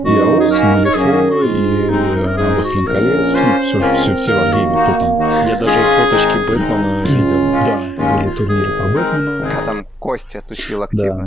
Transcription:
X:1
M:3/4
L:1/16
Q:1/4=128
K:Abmix
V:1 name="Clarinet"
G3 A B3 d A3 G | F4 E3 B A2 G2 | B4 c4 B4 | B2 G6 z2 F2 |
A8 E4 | F8 z2 F2 | A4 B4 A4 |]
V:2 name="Accordion"
z4 [B,DG]2 z2 [B,DG]2 z2 | z4 [A,CE]2 z2 [A,CE]2 z2 | z4 [B,DF]2 z2 [B,DF]2 z2 | z4 [B,EG]2 z2 [B,EG]2 z2 |
[A,DF]4 [A,CE]2 z2 [A,CE]2 z2 | z4 [A,DF]2 z2 [A,DF]2 z2 | z4 [A,CE]2 z2 [A,CE]2 z2 |]
V:3 name="Euphonium"
E8 D4 | A,4 C6 z2 | D8 C4 | B,12 |
D4 C6 z2 | D8- D2 z2 | z12 |]
V:4 name="Tuba" clef=bass
G,,8 G,,4 | A,,8 A,,4 | B,,,8 D,,4 | E,,8 E,,4 |
A,,,4 A,,,4 A,,,4 | D,,8 E,,4 | A,,,8 A,,,4 |]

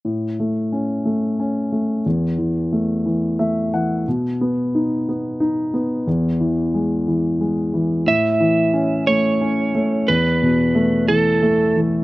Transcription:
X:1
M:6/8
L:1/8
Q:3/8=60
K:A
V:1 name="Lead electric guitar"
z6 | z6 | z6 | z6 |
e3 c3 | B3 A2 z |]
V:2 name="Grand piano"
A,, A, C A, C A, | E,, E, A, E, [A,e] [E,f] | B,, B, ^D B, D B, | E,, E, G, E, G, E, |
A,, E, C A, C A, | E,, B,, A, E, A, E, |]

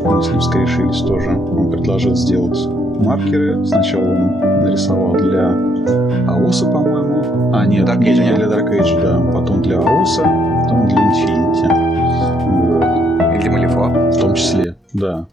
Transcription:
X:1
M:4/4
L:1/8
Q:1/4=82
K:Em
V:1 name="Upright piano"
[Bgbd']8 | z2 e2 d2 A2 | B8 | d3 a g2 a2 |
g3 f e2 d2 |]
V:2 name="Upright piano"
(3[E,,D] B,, B, (3D G D (3E,, B,, B, (3D G D | (3G,, D, B, (3D B, D (3G,, D, B, (3D B, D | (3B,, F, B, (3^D A D (3B,, F, B, (3D A D | (3E,, B,, B, (3E G E (3E,, B,, B, (3E G E |
(3E,, B,, B, (3E G E (3E,, B,, B, (3E G E |]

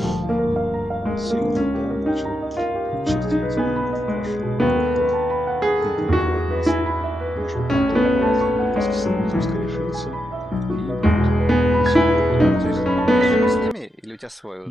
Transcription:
X:1
M:3/4
L:1/16
Q:1/4=118
K:Ablyd
V:1 name="Grand piano"
(3D,,2 F2 B2 (3f2 b2 f2 (3B2 F2 D,2 | (3_D,,2 G2 B2 (3g2 b2 e2 (3B2 G2 _D,2 | (3_C,,2 A2 _c2 (3a2 _c'2 e2 (3c2 A2 _C,2 | [K:E] (3D,,2 A2 B2 (3a2 b2 f2 (3B2 A2 D,2 |
(3E,,2 G2 B2 (3g2 b2 e2 (3B2 G2 B,,2 | (3A,,,2 A2 c2 (3a2 c'2 f2 (3c2 A2 A,,2 | (3B,,,2 G2 B2 (3g2 b2 e2 (3B,,,2 F2 [Bd]2 | [E,,,E,,] B,, G B g B b g' g B G B,, |
[F,,,F,,] F, A B b a b b' a b B A |]
V:2 name="Grand piano"
F,2 B,4 z2 A,2 B,2 | _D4 E4 F4 | E2 E2 _C4 A,2 z2 | [K:E] B,8 G4 |
F4 E6 z2 | C2 B,2 A,4 G,2 F,2 | E,8 z4 | G,4 B,4 E4 |
D4 C2 B,2 A,4 |]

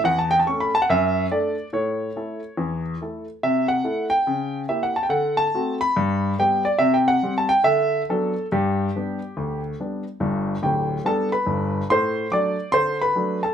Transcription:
X:1
M:4/4
L:1/16
Q:"Swing" 1/4=142
K:Amix
V:1 name="Grand piano"
f a g a c' b a f e4 d4 | c12 z4 | [K:G] e2 f4 g6 e f a g | f2 a4 b6 g2 d2 |
e g f3 a g2 e4 A4 | G12 z4 | z4 [Gg]4 [Aa]2 [Bb]6 | [cc']4 [dd']4 [cc']2 [Bb]4 [Aa]2 |]
V:2 name="Grand piano"
E,,4 [A,CA]4 F,,4 [A,DA]4 | A,,4 [A,EA]4 E,,4 [A,EA]4 | [K:G] C,4 [A,EA]4 ^C,4 [^A,EG]4 | D,4 [A,CF]4 G,,4 [G,B,G]4 |
C,4 [G,CG]4 D,4 [F,B,D]4 | G,,4 [G,B,D]4 D,,4 [G,B,D]4 | [G,,,G,,]4 [D,,,D,,]4 [G,B,D]4 [G,,,G,,]4 | A,,4 [F,A,D]4 D,4 [F,A,D]4 |]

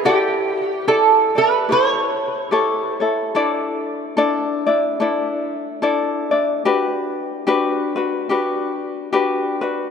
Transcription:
X:1
M:4/4
L:1/8
Q:"Swing" 1/4=73
K:D
V:1 name="Resonator guitar played with a steel bar"
G2 A B c2 z2 | z8 | z8 |]
V:2 name="Ukulele"
[EGAd]2 [EGAd] [EAd] [EGAc]2 [EGAc] [EAc] | [DEAd]2 [DEAd] [DEd] [DEAd]2 [DEAd] [DEd] | [DFGB]2 [DFGB] [DFB] [DFGB]2 [DFGB] [DFB] |]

